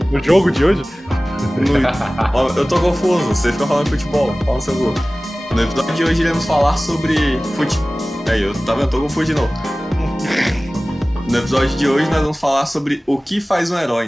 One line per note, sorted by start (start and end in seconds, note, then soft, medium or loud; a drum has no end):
0.00 0.04 F3 loud
0.00 0.26 G3 medium
0.00 0.26 A#3 medium
0.00 0.26 C4 medium
0.00 0.26 F4 medium
0.00 0.27 G4 medium
0.00 1.12 A#4 medium
0.00 1.12 A#5 medium
0.00 muted clean electric guitar stroke soft
0.00 kick loud
0.15 0.21 G3 medium
0.15 muted clean electric guitar stroke loud
0.28 0.38 C2 medium
0.28 0.39 G3 medium
0.28 0.39 A#3 medium
0.28 0.34 A#3 medium
0.28 0.40 C4 medium
0.28 0.40 F4 medium
0.28 0.40 G4 medium
0.28 muted clean electric guitar stroke soft
0.28 open hi-hat loud
0.42 0.52 G2 medium
0.42 0.52 G3 medium
0.42 0.52 A#3 medium
0.42 0.52 C4 medium
0.42 0.48 C4 medium
0.42 0.53 F4 medium
0.42 0.53 G4 medium
0.55 0.62 F3 loud
0.55 0.83 F4 medium
0.55 0.84 G4 medium
0.55 0.84 A#4 medium
0.55 0.84 C5 medium
0.55 kick loud
0.55 snare loud
0.70 0.79 C3 medium
0.70 0.73 G3 medium
0.83 0.92 A#3 loud
0.83 open hi-hat medium
0.97 1.06 C4 medium
1.10 1.20 F2 loud
1.10 1.14 D#3 medium
1.10 2.73 F3 medium
1.10 2.73 G#3 medium
1.10 2.73 C4 medium
1.10 1.53 D#4 loud
1.10 2.74 D#4 medium
1.10 1.53 F4 medium
1.10 1.53 G#4 loud
1.10 1.53 C5 loud
1.10 9.93 D#5 medium
1.10 2.74 G5 loud
1.10 9.93 C6 medium
1.10 kick loud
1.25 1.31 F3 medium
1.25 snare soft
1.38 1.44 G#3 loud
1.38 open hi-hat loud
1.53 1.58 C4 medium
1.66 1.75 A#2 medium
1.66 1.72 D#3 loud
1.66 kick loud
1.66 snare loud
1.80 1.84 F3 medium
1.93 2.03 C2 medium
1.93 2.02 G#3 medium
1.93 muted clean electric guitar stroke medium
1.93 open hi-hat loud
2.08 2.17 F1 medium
2.08 2.16 C4 loud
2.08 muted clean electric guitar stroke medium
2.21 2.25 D#3 loud
2.21 muted clean electric guitar stroke soft
2.21 kick loud
2.35 2.41 F3 medium
2.35 muted clean electric guitar stroke loud
2.48 2.58 F2 medium
2.48 2.54 G#3 medium
2.48 muted clean electric guitar stroke soft
2.48 open hi-hat loud
2.63 2.72 C2 loud
2.63 2.68 C4 medium
2.75 2.82 D#3 loud
2.75 3.00 F3 medium
2.75 3.01 G#3 medium
2.75 3.01 C4 medium
2.75 3.03 D#4 medium
2.75 3.01 D#4 medium
2.75 3.04 F4 medium
2.75 3.04 G#4 medium
2.75 3.01 A#4 loud
2.75 3.04 C5 medium
2.75 kick loud
2.75 snare loud
2.90 2.94 F3 medium
3.03 3.15 F3 medium
3.03 3.12 G#3 loud
3.03 3.15 G#3 medium
3.03 3.15 C4 medium
3.03 3.15 D#4 medium
3.03 3.15 G4 medium
3.03 open hi-hat medium
3.18 3.28 F3 loud
3.18 3.28 G#3 medium
3.18 3.26 C4 medium
3.18 3.28 C4 medium
3.18 3.29 D#4 medium
3.18 3.29 G4 loud
3.30 3.40 F2 loud
3.30 3.35 D#3 medium
3.30 4.66 F3 medium
3.30 4.66 G#3 medium
3.30 4.67 C4 medium
3.30 3.73 D#4 loud
3.30 3.73 F4 medium
3.30 3.73 G#4 loud
3.30 3.73 C5 loud
3.30 4.67 G5 medium
3.30 kick loud
3.45 3.51 F3 medium
3.58 3.64 G#3 loud
3.58 open hi-hat loud
3.73 3.78 C4 medium
3.73 muted fingered electric bass stroke soft
3.86 3.95 A#2 medium
3.86 3.92 D#3 loud
3.86 kick loud
3.86 snare loud
4.00 4.04 F3 medium
4.13 4.23 C2 medium
4.13 4.22 G#3 medium
4.13 muted clean electric guitar stroke medium
4.13 snare soft
4.13 open hi-hat medium
4.28 4.37 F1 medium
4.28 4.36 C4 loud
4.28 muted clean electric guitar stroke medium
4.41 4.45 D#3 loud
4.41 muted clean electric guitar stroke soft
4.41 kick loud
4.55 4.61 F3 medium
4.55 muted clean electric guitar stroke loud
4.69 4.78 F2 medium
4.69 4.80 F3 medium
4.69 4.75 G#3 medium
4.69 4.80 G#3 medium
4.69 4.80 C4 medium
4.69 4.80 D#4 medium
4.69 4.80 G4 medium
4.69 muted clean electric guitar stroke soft
4.69 open hi-hat loud
4.83 4.92 C2 loud
4.83 4.93 F3 medium
4.83 4.93 G#3 medium
4.83 4.89 C4 medium
4.83 4.93 C4 medium
4.83 4.93 D#4 medium
4.83 4.93 G4 medium
4.96 5.02 D#3 loud
4.96 5.24 D#4 medium
4.96 5.24 F4 medium
4.96 5.24 G#4 medium
4.96 5.24 D#5 medium
4.96 kick loud
4.96 snare loud
5.11 5.14 F3 medium
5.24 5.33 G#3 loud
5.24 open hi-hat loud
5.38 5.46 C4 medium
5.51 5.61 D#2 loud
5.51 5.55 D#3 medium
5.51 7.13 F3 medium
5.51 7.13 A#3 medium
5.51 7.14 C#4 medium
5.51 5.93 D#4 loud
5.51 7.14 D#4 medium
5.51 5.93 F4 loud
5.51 5.93 G#4 loud
5.51 7.14 G#4 loud
5.51 5.94 C#5 loud
5.51 kick loud
5.66 5.71 F3 medium
5.66 snare soft
5.79 5.85 G#3 loud
5.79 open hi-hat loud
5.93 5.99 A#3 medium
6.06 6.16 G#2 medium
6.06 6.12 D#3 loud
6.06 kick loud
6.06 snare loud
6.21 6.24 F3 medium
6.34 6.43 A#1 medium
6.34 6.43 G#3 medium
6.34 muted clean electric guitar stroke medium
6.34 open hi-hat loud
6.48 6.57 A#1 medium
6.48 6.56 A#3 medium
6.48 muted clean electric guitar stroke medium
6.61 6.65 D#3 loud
6.61 muted clean electric guitar stroke soft
6.61 kick loud
6.75 6.81 F3 medium
6.75 muted clean electric guitar stroke loud
6.89 6.98 D#2 medium
6.89 6.95 G#3 medium
6.89 muted clean electric guitar stroke soft
6.89 open hi-hat loud
7.03 7.12 A#1 medium
7.03 7.09 A#3 medium
7.16 7.22 D#3 loud
7.16 7.41 F3 medium
7.16 7.41 A#3 medium
7.16 7.41 C#4 medium
7.16 7.44 D#4 medium
7.16 7.41 D#4 medium
7.16 7.44 F4 medium
7.16 7.44 G#4 medium
7.16 7.42 C5 loud
7.16 7.44 C#5 medium
7.16 kick loud
7.16 snare loud
7.31 7.34 F3 medium
7.44 7.55 F3 medium
7.44 7.53 G#3 loud
7.44 7.55 A#3 medium
7.44 7.55 C#4 medium
7.44 7.55 D#4 medium
7.44 7.56 G#4 medium
7.44 open hi-hat loud
7.58 7.69 F3 loud
7.58 7.66 A#3 medium
7.58 7.69 A#3 medium
7.58 7.69 C#4 medium
7.58 7.69 D#4 loud
7.58 7.69 G#4 loud
7.71 7.81 D#2 loud
7.71 7.75 D#3 medium
7.71 9.06 F3 medium
7.71 8.14 D#4 loud
7.71 8.14 F4 loud
7.71 8.14 G#4 loud
7.71 8.14 C#5 loud
7.71 kick loud
7.86 7.91 F3 medium
7.99 8.05 G#3 loud
7.99 open hi-hat loud
8.13 8.19 A#3 medium
8.13 muted fingered electric bass stroke soft
8.26 8.36 G#2 medium
8.26 8.32 D#3 loud
8.26 kick loud
8.26 snare loud
8.41 8.44 F3 medium
8.54 8.64 A#1 medium
8.54 8.63 G#3 medium
8.54 muted clean electric guitar stroke medium
8.54 snare soft
8.54 open hi-hat loud
8.68 8.77 A#1 medium
8.68 8.76 A#3 loud
8.68 muted clean electric guitar stroke medium
8.81 8.85 D#3 medium
8.81 muted clean electric guitar stroke soft
8.81 kick loud
8.96 9.01 F3 medium
8.96 muted clean electric guitar stroke loud
9.09 9.19 D#2 medium
9.09 9.15 G#3 medium
9.09 muted clean electric guitar stroke soft
9.09 open hi-hat loud
9.23 9.32 A#1 medium
9.23 9.29 A#3 medium
9.36 9.42 D#3 loud
9.36 9.63 D#4 medium
9.36 9.63 F4 medium
9.36 9.64 G#4 medium
9.36 9.64 C5 medium
9.36 kick loud
9.36 snare loud
9.50 9.60 A#1 medium
9.50 9.54 F3 medium
9.63 9.75 F3 loud
9.63 9.73 G#3 loud
9.63 9.75 G#3 medium
9.63 9.75 C4 medium
9.63 10.53 D#4 loud
9.63 9.75 D#4 medium
9.63 10.53 F4 medium
9.63 9.75 G4 loud
9.63 10.53 G#4 medium
9.63 10.53 C5 medium
9.63 open hi-hat loud
9.78 9.89 F3 medium
9.78 9.89 G#3 medium
9.78 9.86 C4 medium
9.78 9.89 C4 medium
9.78 9.89 D#4 medium
9.78 9.89 A#4 medium
9.91 10.01 F2 loud
9.91 9.95 D#3 medium
9.91 11.53 F3 medium
9.91 11.54 G#3 medium
9.91 11.54 C4 medium
9.91 11.54 D#4 medium
9.91 12.26 A#4 medium
9.91 11.55 G5 loud
9.91 12.26 A#5 medium
9.91 kick loud
10.05 10.11 F3 medium
10.05 snare soft
10.18 10.25 G#3 loud
10.18 open hi-hat loud
10.33 10.39 C4 medium
10.46 10.56 A#2 medium
10.46 10.52 D#3 loud
10.46 kick loud
10.46 snare loud
10.61 10.64 F3 medium
10.74 10.84 C2 medium
10.74 10.83 G#3 medium
10.74 muted clean electric guitar stroke medium
10.74 open hi-hat medium
10.88 10.97 F1 medium
10.88 10.96 C4 loud
10.88 muted clean electric guitar stroke medium
11.01 11.05 D#3 loud
11.01 muted clean electric guitar stroke soft
11.01 kick loud
11.15 11.21 F3 medium
11.15 muted clean electric guitar stroke loud
11.29 11.39 F2 medium
11.29 11.35 G#3 medium
11.29 muted clean electric guitar stroke soft
11.29 open hi-hat loud
11.43 11.52 C2 loud
11.43 11.49 C4 medium
11.56 11.63 D#3 loud
11.56 11.81 F3 medium
11.56 11.81 G#3 medium
11.56 11.81 C4 medium
11.56 11.84 D#4 medium
11.56 11.82 D#4 medium
11.56 11.84 F4 medium
11.56 11.84 G#4 medium
11.56 11.82 A#4 loud
11.56 11.85 C5 medium
11.56 kick loud
11.56 snare loud
11.71 11.74 F3 medium
11.84 11.95 F3 medium
11.84 11.93 G#3 loud
11.84 11.95 G#3 medium
11.84 11.96 C4 medium
11.84 11.96 D#4 medium
11.84 11.96 G4 medium
11.84 open hi-hat loud
11.98 12.09 F3 loud
11.98 12.09 G#3 medium
11.98 12.06 C4 medium
11.98 12.09 C4 medium
11.98 12.09 D#4 medium
11.98 12.09 G4 loud
12.11 12.21 F2 loud
12.11 12.15 D#3 medium
12.11 12.26 F3 medium
12.11 12.26 G#3 medium
12.11 12.26 D#4 loud
12.11 12.26 F4 loud
12.11 12.26 G#4 loud
12.11 12.26 C5 loud
12.11 12.26 G5 medium
12.11 kick loud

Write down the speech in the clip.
No jogo de hoje? no- Eu tô confuso, você fica falando futebol, fala no seu gol. No episódio de hoje iremos falar sobre fute. Aí, eu tá vendo? Tô novo. No episódio de hoje nós vamos falar sobre o que faz um herói.